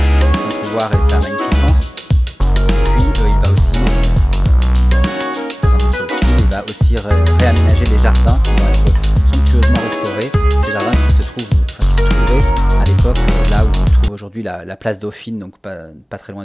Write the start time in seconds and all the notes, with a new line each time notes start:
Already playing: C#2 B3 D#4 E4 G#4
0.04 shaker
0.21 C#5, cross-stick, closed hi-hat, shaker
0.34 B3 D#4 E4 G#4, snare, shaker
0.51 cross-stick, closed hi-hat, shaker
0.63 B3 D#4 E4 B4, shaker
0.80 closed hi-hat, shaker
0.93 C#2 G#4, kick, shaker
1.08 closed hi-hat, shaker
1.22 C#5, shaker
1.39 B3 D#4 E4 F#4, shaker
1.51 C#2 B3 D#4 E4 B4, snare, shaker
1.68 kick, closed hi-hat, shaker
1.81 shaker
1.97 closed hi-hat, shaker
2.10 kick, shaker
2.27 closed hi-hat, shaker
2.40 F#1, shaker
2.56 A#4, cross-stick, closed hi-hat, shaker
2.68 A#3 C#4 E4 G#4, snare, shaker
2.85 F#1, cross-stick, closed hi-hat, shaker
2.99 A#3 C#4 E4 C#5, kick, shaker
3.15 F#1, closed hi-hat, shaker
3.28 shaker
3.44 F#2, closed hi-hat, shaker
3.57 E1, kick, shaker
3.74 A#3 C#4 E4 F#4, closed hi-hat, shaker
3.86 A#3 C#4 E4 C#5, snare, shaker
4.03 closed hi-hat, shaker
4.16 F#1, kick, shaker
4.33 cross-stick, closed hi-hat, shaker
4.46 B1, kick, shaker
4.62 closed hi-hat, shaker
4.75 shaker
4.91 C#5, cross-stick, closed hi-hat, shaker
5.04 A#3 C#4 D#4 F#4, snare, shaker
5.21 cross-stick, closed hi-hat, shaker
5.34 A#3 C#4 D#4 A#4, shaker
5.50 closed hi-hat, shaker
5.63 B1 G#4, kick, shaker
5.80 closed hi-hat, shaker
5.93 B4, shaker
6.09 A#3 C#4 D#4 F#4 B4, closed hi-hat, shaker
6.18 closed hi-hat
6.22 B1 A#3 C#4 D#4 A#4, snare, shaker
6.28 closed hi-hat
6.38 kick, closed hi-hat, shaker
6.51 shaker
6.68 closed hi-hat, shaker
6.81 kick, shaker
6.97 closed hi-hat, shaker
7.10 E2 G#4, shaker
7.27 G#4, cross-stick, closed hi-hat, shaker
7.39 B3 D#4 F#4 G#4, snare, shaker
7.56 E2, cross-stick, closed hi-hat, shaker
7.69 B3 D#4 F#4 C#5, kick, shaker
7.85 B1, closed hi-hat, shaker
7.98 shaker
8.15 closed hi-hat, shaker
8.28 G#1, kick, shaker
8.44 B3 D#4 F#4 G#4, closed hi-hat, shaker
8.57 B3 D#4 F#4 C#5, snare, shaker
8.73 closed hi-hat, shaker
8.87 kick, shaker
8.95 cross-stick
9.03 closed hi-hat, shaker
9.16 C#2, kick, shaker
9.33 closed hi-hat, shaker
9.46 shaker
9.62 C#5, cross-stick, closed hi-hat, shaker
9.74 B3 D#4 E4 G#4, snare, shaker
9.92 cross-stick, closed hi-hat, shaker
10.05 B3 D#4 E4 B4, shaker
10.21 closed hi-hat, shaker
10.34 C#2 G#4, kick, shaker
10.50 closed hi-hat, shaker
10.63 C#5, shaker
10.80 B3 D#4 E4 F#4, closed hi-hat, shaker
10.93 C#2 B3 D#4 E4 B4, snare, shaker
11.09 kick, closed hi-hat, shaker
11.22 shaker
11.39 closed hi-hat, shaker
11.51 kick, shaker
11.68 closed hi-hat, shaker
11.81 F#1, shaker
11.97 A#4, cross-stick, closed hi-hat, shaker
12.10 A#3 C#4 E4 G#4, snare, shaker
12.26 F#1, cross-stick, closed hi-hat, shaker
12.40 A#3 C#4 E4 C#5, kick, shaker
12.56 F#1, closed hi-hat, shaker
12.69 shaker
12.85 F#2, closed hi-hat, shaker
12.98 E1, kick, shaker
13.14 A#3 C#4 E4 F#4, closed hi-hat, shaker
13.28 A#3 C#4 E4 C#5, snare, shaker
13.44 closed hi-hat, shaker
13.48 closed hi-hat
13.51 closed hi-hat
13.55 F#1, kick, closed hi-hat, shaker
13.74 cross-stick, closed hi-hat, shaker
13.87 B1, kick, shaker
14.03 closed hi-hat, shaker